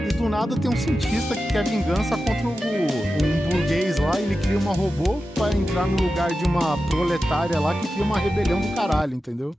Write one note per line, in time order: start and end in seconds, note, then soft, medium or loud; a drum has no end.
0.00 1.02 D#3 medium
0.00 1.00 G#3 medium
0.00 1.01 C#4 medium
0.00 1.02 C#4 medium
0.00 1.01 D#4 medium
0.00 1.02 G#4 medium
0.00 0.99 A#4 medium
0.00 1.01 A#4 medium
0.00 0.38 C#5 medium
0.09 0.34 D#2 medium
0.09 muted clean electric guitar stroke soft
0.09 kick loud
0.09 closed hi-hat medium
0.25 muted clean electric guitar stroke soft
0.40 muted clean electric guitar stroke soft
0.40 high tom medium
0.56 0.68 G2 medium
0.56 muted clean electric guitar stroke medium
0.56 mid tom medium
0.71 0.84 C2 medium
0.71 0.87 D#4 medium
0.71 0.86 G#4 medium
0.71 0.85 C#5 medium
0.71 mid tom medium
0.86 0.99 C#2 medium
0.86 1.01 D#4 medium
0.86 1.02 G#4 medium
0.86 1.03 C#5 medium
0.86 floor tom medium
1.02 1.27 D#2 medium
1.02 3.18 D#3 medium
1.02 3.15 A#3 medium
1.02 3.18 A#3 medium
1.02 3.15 C4 medium
1.02 3.18 C4 medium
1.02 1.22 D#4 medium
1.02 3.16 D#4 medium
1.02 3.17 G4 medium
1.02 1.18 G4 medium
1.02 3.16 G4 medium
1.02 1.17 C5 medium
1.02 3.16 C5 medium
1.02 1.36 G5 loud
1.02 kick loud
1.02 crash loud
1.18 muted clean electric guitar stroke soft
1.33 1.99 F5 medium
1.33 muted clean electric guitar stroke soft
1.33 ride medium
1.48 1.62 D#3 medium
1.48 1.66 D#4 medium
1.48 1.65 G4 medium
1.48 1.65 C5 medium
1.48 kick loud
1.66 snare loud
1.66 ride medium
1.80 1.92 D#2 medium
1.80 muted clean electric guitar stroke medium
1.95 2.19 D#3 loud
1.95 2.15 D#4 medium
1.95 2.11 G4 medium
1.95 2.10 C5 medium
1.95 kick medium
1.95 ride medium
2.00 2.30 G5 loud
2.11 muted clean electric guitar stroke soft
2.11 snare soft
2.26 2.51 A#2 medium
2.26 2.46 D#4 medium
2.26 2.41 G4 medium
2.26 2.40 C5 medium
2.26 kick medium
2.26 ride medium
2.31 2.39 F5 loud
2.41 muted clean electric guitar stroke soft
2.57 muted clean electric guitar stroke soft
2.57 ride medium
2.62 3.23 D#5 loud
2.72 2.87 D#4 medium
2.72 2.88 G4 medium
2.72 2.88 D5 medium
2.88 muted clean electric guitar stroke soft
2.88 snare loud
2.88 ride medium
3.03 3.15 G2 medium
3.03 3.19 D#4 medium
3.03 3.20 G4 medium
3.03 3.20 C5 medium
3.18 3.32 G1 medium
3.18 5.34 G3 medium
3.18 5.32 B3 medium
3.18 5.32 D4 medium
3.18 5.34 D4 medium
3.18 3.39 D4 medium
3.18 5.95 F4 medium
3.18 5.32 F4 medium
3.18 3.35 F4 medium
3.18 5.33 G4 medium
3.18 5.34 B4 loud
3.18 3.34 B4 medium
3.18 3.27 C5 medium
3.18 kick loud
3.18 crash medium
3.23 3.53 D5 medium
3.27 5.36 D5 medium
3.35 3.47 F1 medium
3.35 muted clean electric guitar stroke medium
3.50 3.74 G1 loud
3.50 3.70 D4 medium
3.50 3.66 F4 medium
3.50 3.65 B4 medium
3.50 4.35 D5 medium
3.50 ride medium
3.66 muted clean electric guitar stroke soft
3.66 snare soft
3.81 muted clean electric guitar stroke soft
3.81 ride medium
3.97 4.09 G2 medium
3.97 4.14 D4 medium
3.97 4.13 F4 medium
3.97 4.13 D5 medium
3.97 kick loud
4.13 snare loud
4.13 ride medium
4.28 4.40 G1 medium
4.28 muted clean electric guitar stroke soft
4.35 4.72 C5 medium
4.43 4.67 G2 loud
4.43 4.63 D4 medium
4.43 4.59 F4 medium
4.43 4.58 B4 medium
4.43 kick loud
4.43 snare soft
4.43 ride medium
4.59 muted clean electric guitar stroke medium
4.59 snare soft
4.74 4.98 D2 loud
4.74 muted clean electric guitar stroke soft
4.74 ride medium
4.90 muted clean electric guitar stroke medium
5.05 kick loud
5.05 ride medium
5.21 muted clean electric guitar stroke medium
5.36 5.48 D#2 loud
5.36 5.98 D#3 medium
5.36 5.98 A#3 medium
5.36 5.97 C#4 medium
5.36 5.98 D#4 medium
5.36 5.98 F4 medium
5.36 5.98 G4 medium
5.36 5.99 G4 medium
5.36 5.99 C#5 medium
5.36 muted clean electric guitar stroke soft
5.36 snare loud
5.36 ride medium
5.52 5.64 F2 loud
5.52 muted clean electric guitar stroke soft
5.52 kick medium
5.67 5.79 A#1 medium
5.67 5.84 F4 medium
5.67 5.83 G4 medium
5.67 5.82 C#5 medium
5.67 ride medium
5.82 5.98 C2 medium
5.82 5.98 F4 medium
5.82 5.99 G4 medium
5.82 5.98 C#5 medium
5.97 6.22 D2 loud
5.97 8.43 D3 medium
5.97 8.43 F#3 medium
5.97 8.42 F#3 medium
5.97 8.43 C4 medium
5.97 8.42 D4 medium
5.97 6.18 F#4 medium
5.97 5.99 A#4 medium
5.97 9.02 A#4 loud
5.97 6.15 A#4 medium
5.97 6.06 A#4 medium
5.97 6.13 C5 medium
5.97 6.28 A#5 loud
5.97 kick loud
5.97 ride medium
6.06 8.46 C5 medium
6.14 muted clean electric guitar stroke soft
6.14 snare soft
6.29 6.59 A5 loud
6.29 muted clean electric guitar stroke medium
6.29 ride medium
6.45 6.56 D3 medium
6.45 6.61 F#4 soft
6.45 6.61 A#4 medium
6.45 6.60 C5 medium
6.45 kick loud
6.61 6.92 A#5 loud
6.61 snare loud
6.61 ride medium
6.75 6.92 D2 medium
6.75 muted clean electric guitar stroke medium
6.91 7.14 D3 loud
6.91 7.11 F#4 medium
6.91 7.07 A#4 medium
6.91 7.05 C5 medium
6.91 7.21 C6 loud
6.91 kick loud
6.91 ride medium
7.07 muted clean electric guitar stroke soft
7.07 snare soft
7.22 7.45 A2 medium
7.22 7.42 F#4 medium
7.22 7.37 A#4 loud
7.22 7.36 C5 loud
7.22 7.51 A#5 loud
7.22 kick medium
7.22 ride medium
7.37 muted clean electric guitar stroke soft
7.52 7.76 F#2 medium
7.52 7.83 A5 loud
7.52 muted clean electric guitar stroke soft
7.52 ride medium
7.68 7.83 F#4 medium
7.68 7.84 A#4 medium
7.68 7.84 D5 medium
7.83 8.14 A5 loud
7.83 snare loud
7.83 ride medium
7.99 8.11 D2 medium
7.99 8.13 F#4 soft
7.99 8.14 A#4 medium
7.99 8.15 C5 medium
8.14 8.26 D#1 loud
8.14 8.35 F#4 medium
8.14 8.30 A#4 medium
8.14 8.29 C5 loud
8.14 8.45 G5 medium
8.14 ride medium
8.30 8.45 F#1 medium
8.30 muted clean electric guitar stroke soft
8.44 8.69 G1 loud
8.44 9.02 G3 medium
8.44 9.02 A#3 medium
8.44 9.02 D4 medium
8.44 8.65 F4 medium
8.44 9.02 F4 medium
8.44 9.02 G4 medium
8.44 8.61 A#4 medium
8.44 9.02 D5 medium
8.44 8.60 D5 medium
8.44 9.02 G5 medium
8.44 kick loud
8.44 ride medium
8.61 muted clean electric guitar stroke medium
8.61 snare soft
8.76 muted clean electric guitar stroke soft
8.76 ride medium
8.91 9.02 G2 loud
8.91 9.02 F4 soft
8.91 9.02 A#4 medium
8.91 9.02 F5 medium
8.91 kick loud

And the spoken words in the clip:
E do nada tem um cientista que quer vingança contra o, um burguês lá e ele cria uma robô pra entrar no lugar de uma proletária lá que cria uma rebelião do caralho, entendeu?